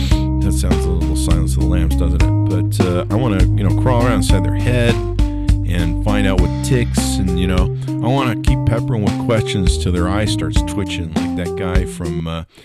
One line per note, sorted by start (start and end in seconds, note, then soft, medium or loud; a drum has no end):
0.11 1.27 C2 medium
0.11 0.55 D#4 medium
0.11 kick loud
0.11 closed hi-hat medium
0.11 shaker medium
0.42 closed hi-hat medium
0.71 0.93 G4 medium
0.71 snare loud
0.71 closed hi-hat medium
1.01 1.45 D#4 medium
1.01 snare soft
1.01 closed hi-hat medium
1.30 2.16 C2 medium
1.30 kick loud
1.30 closed hi-hat medium
1.30 shaker medium
1.60 1.82 D#4 medium
1.60 closed hi-hat medium
1.60 shaker soft
1.91 2.12 C#4 medium
1.91 closed hi-hat medium
2.20 3.36 G#1 medium
2.20 2.64 D#4 medium
2.20 kick loud
2.20 closed hi-hat medium
2.20 shaker medium
2.50 closed hi-hat medium
2.80 3.02 F4 medium
2.80 snare loud
2.80 closed hi-hat medium
3.10 3.53 D#4 medium
3.10 closed hi-hat medium
3.40 4.25 G#1 loud
3.40 kick loud
3.40 closed hi-hat medium
3.40 shaker medium
3.69 3.91 D#4 medium
3.69 closed hi-hat medium
3.69 shaker soft
3.99 4.21 C4 medium
3.99 snare soft
3.99 closed hi-hat medium
4.29 5.45 G1 medium
4.29 4.73 D4 medium
4.29 kick loud
4.29 closed hi-hat medium
4.29 shaker medium
4.59 snare soft
4.59 closed hi-hat medium
4.89 5.11 F4 medium
4.89 snare loud
4.89 closed hi-hat medium
4.89 shaker soft
5.19 5.62 D4 medium
5.19 kick medium
5.19 snare soft
5.19 closed hi-hat medium
5.48 6.34 G1 medium
5.48 kick medium
5.48 closed hi-hat medium
5.48 shaker medium
5.79 6.00 D4 medium
5.79 snare soft
5.79 closed hi-hat medium
6.08 6.30 C4 medium
6.08 closed hi-hat medium
6.08 shaker soft
6.38 7.54 C2 medium
6.38 6.82 D4 medium
6.38 kick loud
6.38 crash medium
6.38 shaker soft
6.68 closed hi-hat medium
6.98 7.20 C4 medium
6.98 snare loud
6.98 closed hi-hat medium
7.27 7.71 G4 medium
7.27 closed hi-hat medium
7.27 shaker soft
7.57 8.43 C3 medium
7.57 kick loud
7.57 closed hi-hat medium
7.57 shaker soft
7.88 8.09 D#4 medium
7.88 closed hi-hat medium
8.17 8.39 D#4 medium
8.17 closed hi-hat medium
8.46 9.63 C3 medium
8.46 8.91 D4 medium
8.46 kick loud
8.46 closed hi-hat medium
8.46 shaker medium
8.77 closed hi-hat medium
9.07 9.29 C4 medium
9.07 snare medium
9.07 closed hi-hat medium
9.36 9.80 G4 medium
9.36 closed hi-hat medium
9.36 shaker soft
9.66 10.22 D#2 medium
9.66 kick loud
9.66 closed hi-hat medium
9.66 shaker soft
9.96 10.18 D#4 medium
9.96 closed hi-hat medium
9.96 shaker soft
10.26 10.53 A1 medium
10.26 10.48 D#4 medium
10.26 closed hi-hat soft
10.56 11.71 F2 medium
10.56 10.99 D4 medium
10.56 kick loud
10.56 closed hi-hat medium
10.56 shaker medium
10.86 closed hi-hat medium
11.16 11.38 C4 medium
11.16 snare loud
11.16 closed hi-hat medium
11.45 11.89 G4 medium
11.45 closed hi-hat medium
11.45 shaker soft
11.75 12.20 F3 medium
11.75 kick loud
11.75 closed hi-hat medium
11.75 shaker soft
12.05 12.20 F4 medium
12.05 closed hi-hat medium
12.05 shaker soft